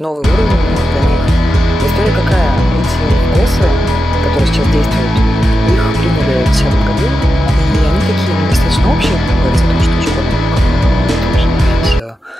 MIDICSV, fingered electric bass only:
0, 0, Header, 1, 2, 480
1, 0, Start_track
1, 0, Tempo, 515907
1, 230, Time_signature, 4, 2, 24, 8
1, 11161, End_track
2, 0, Start_track
2, 0, Title_t, "Fingered electric bass"
2, 0, Program_c, 0, 33
2, 225, Note_on_c, 0, 28, 92
2, 444, Note_off_c, 0, 28, 0
2, 468, Note_on_c, 0, 28, 85
2, 686, Note_off_c, 0, 28, 0
2, 716, Note_on_c, 0, 28, 79
2, 931, Note_off_c, 0, 28, 0
2, 954, Note_on_c, 0, 28, 76
2, 1170, Note_off_c, 0, 28, 0
2, 1192, Note_on_c, 0, 40, 82
2, 1626, Note_off_c, 0, 40, 0
2, 1673, Note_on_c, 0, 28, 74
2, 1891, Note_off_c, 0, 28, 0
2, 1918, Note_on_c, 0, 33, 89
2, 2135, Note_off_c, 0, 33, 0
2, 2161, Note_on_c, 0, 28, 102
2, 2376, Note_off_c, 0, 28, 0
2, 2402, Note_on_c, 0, 35, 89
2, 2618, Note_off_c, 0, 35, 0
2, 2644, Note_on_c, 0, 28, 86
2, 2859, Note_off_c, 0, 28, 0
2, 2883, Note_on_c, 0, 28, 83
2, 3099, Note_off_c, 0, 28, 0
2, 3122, Note_on_c, 0, 28, 86
2, 3338, Note_off_c, 0, 28, 0
2, 3364, Note_on_c, 0, 28, 80
2, 3580, Note_off_c, 0, 28, 0
2, 3596, Note_on_c, 0, 28, 76
2, 4031, Note_off_c, 0, 28, 0
2, 4085, Note_on_c, 0, 33, 106
2, 4301, Note_off_c, 0, 33, 0
2, 4329, Note_on_c, 0, 33, 88
2, 4543, Note_off_c, 0, 33, 0
2, 4570, Note_on_c, 0, 33, 89
2, 4784, Note_off_c, 0, 33, 0
2, 4816, Note_on_c, 0, 33, 81
2, 5028, Note_off_c, 0, 33, 0
2, 5051, Note_on_c, 0, 45, 86
2, 5480, Note_off_c, 0, 45, 0
2, 5536, Note_on_c, 0, 33, 79
2, 5748, Note_off_c, 0, 33, 0
2, 5777, Note_on_c, 0, 35, 90
2, 5988, Note_off_c, 0, 35, 0
2, 6011, Note_on_c, 0, 37, 101
2, 6225, Note_off_c, 0, 37, 0
2, 6250, Note_on_c, 0, 44, 89
2, 6464, Note_off_c, 0, 44, 0
2, 6493, Note_on_c, 0, 37, 82
2, 6705, Note_off_c, 0, 37, 0
2, 6730, Note_on_c, 0, 37, 78
2, 6944, Note_off_c, 0, 37, 0
2, 6973, Note_on_c, 0, 37, 79
2, 7185, Note_off_c, 0, 37, 0
2, 7210, Note_on_c, 0, 37, 71
2, 7424, Note_off_c, 0, 37, 0
2, 7452, Note_on_c, 0, 42, 77
2, 7879, Note_off_c, 0, 42, 0
2, 7925, Note_on_c, 0, 28, 99
2, 8140, Note_off_c, 0, 28, 0
2, 8163, Note_on_c, 0, 28, 87
2, 8378, Note_off_c, 0, 28, 0
2, 8410, Note_on_c, 0, 28, 82
2, 8622, Note_off_c, 0, 28, 0
2, 8644, Note_on_c, 0, 28, 81
2, 8858, Note_off_c, 0, 28, 0
2, 8887, Note_on_c, 0, 40, 85
2, 9313, Note_off_c, 0, 40, 0
2, 9373, Note_on_c, 0, 28, 75
2, 9582, Note_off_c, 0, 28, 0
2, 9605, Note_on_c, 0, 33, 89
2, 9817, Note_off_c, 0, 33, 0
2, 9837, Note_on_c, 0, 28, 100
2, 10052, Note_off_c, 0, 28, 0
2, 10075, Note_on_c, 0, 35, 92
2, 10290, Note_off_c, 0, 35, 0
2, 10322, Note_on_c, 0, 28, 79
2, 10533, Note_off_c, 0, 28, 0
2, 10553, Note_on_c, 0, 28, 85
2, 10768, Note_off_c, 0, 28, 0
2, 10793, Note_on_c, 0, 28, 82
2, 11007, Note_off_c, 0, 28, 0
2, 11028, Note_on_c, 0, 28, 80
2, 11161, Note_off_c, 0, 28, 0
2, 11161, End_track
0, 0, End_of_file